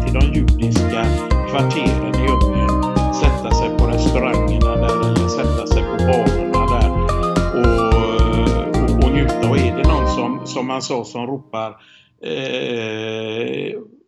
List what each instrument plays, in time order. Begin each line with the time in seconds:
Already playing: analog synth pad F3 A#3 D#4
0.07 fm bass A#1, closed hi-hat
0.21 kick, closed hi-hat
0.35 fm bass A#1, closed hi-hat
0.48 kick, closed hi-hat
0.62 fm bass A#2, closed hi-hat
0.76 fm bass F2, analog polysynth F4 A#4 D#5 F5, snare, clap
0.90 closed hi-hat
1.04 fm bass D2, open hi-hat
1.18 closed hi-hat
1.31 fm bass C2, analog synth pad C3 G3 D#4, analog polysynth D#4 G4 C5 D#5, clean electric guitar C5, kick, closed hi-hat
1.59 fm bass C3, clean electric guitar A#4, closed hi-hat
1.73 closed hi-hat
1.86 fm bass C2, snare, closed hi-hat
2.14 fm bass C2, clean electric guitar C5, synth bell C6, closed hi-hat
2.27 fm bass C2, synth bell C6, closed hi-hat
2.41 analog polysynth G3 D#4 C5 D5, kick, closed hi-hat
2.55 fm bass C2
2.69 fm bass C2, clean electric guitar D#5, closed hi-hat
2.82 synth bell A#5, closed hi-hat
2.96 fm bass C2, clean electric guitar D#5, synth bell G#5, snare, closed hi-hat
3.24 fm bass C2, clean electric guitar C5, kick, open hi-hat
3.38 closed hi-hat
3.51 fm bass A#1, analog synth pad F3 A#3, analog polysynth D#4 F4 A#4 D#5, clean electric guitar A#4, synth bell A#5, kick, closed hi-hat
3.79 fm bass A#1, clean electric guitar G4, kick, closed hi-hat
3.93 fm bass A#1, closed hi-hat
4.06 fm bass A#1, snare, closed hi-hat
4.34 fm bass A#1, clean electric guitar C5, closed hi-hat
4.48 fm bass A#1, closed hi-hat
4.61 analog polysynth D#4 F4 A#4 D5, synth bell D6, kick, closed hi-hat
4.75 fm bass A#1
4.89 clean electric guitar A#4, closed hi-hat
5.03 fm bass A#2, closed hi-hat
5.16 fm bass F2, snare, clap, closed hi-hat
5.44 fm bass D2, open hi-hat
5.58 closed hi-hat
5.71 fm bass F1, analog synth pad F3 C4 G#4, analog polysynth F4 G#4 C5 F5, clean electric guitar A#4, kick, closed hi-hat
5.99 fm bass F2, clean electric guitar G#4, closed hi-hat
6.13 closed hi-hat
6.26 fm bass F1, snare, closed hi-hat
6.54 fm bass F1, clean electric guitar C5, synth bell C6, closed hi-hat
6.68 fm bass F1, synth bell C6, closed hi-hat
6.81 analog polysynth F4 G#4 C5 F5, kick, closed hi-hat
6.95 fm bass F1
7.09 fm bass F1, clean electric guitar D#5, synth bell D6, closed hi-hat
7.23 synth bell D#6, closed hi-hat
7.37 fm bass F1, clean electric guitar D#5, synth bell F6, snare, clap, closed hi-hat
7.64 fm bass F1, clean electric guitar C5, synth bell F6, kick, open hi-hat
7.78 synth bell D6, closed hi-hat
7.92 fm bass A#1, analog synth pad F3 A#3 D#4, analog polysynth F4 A#4 D#5 F5, clean electric guitar A#4, synth bell D#6, kick, closed hi-hat
8.19 fm bass A#1, clean electric guitar A#4, kick, closed hi-hat
8.33 fm bass A#1, closed hi-hat
8.46 fm bass A#1, snare, closed hi-hat
8.74 fm bass A#1, clean electric guitar G4, closed hi-hat
8.88 fm bass A#1, closed hi-hat
9.02 analog polysynth F4 A#4 D#5 F5, kick, closed hi-hat
9.15 fm bass A#1
9.29 clean electric guitar F4, closed hi-hat
9.43 fm bass A#2, closed hi-hat
9.57 fm bass F2, snare
9.84 fm bass C2, analog synth pad C3 G3 D#4, clean electric guitar D#4, analog polysynth G4 C5 D#5 G5, synth bell C6, kick, crash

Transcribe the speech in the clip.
till de judiska kvarteren i Ungern, sätta sig på restaurangerna där eller sätta sig på barerna där och, och, och njuta. Och är det någon som, som man sa, som ropar eh,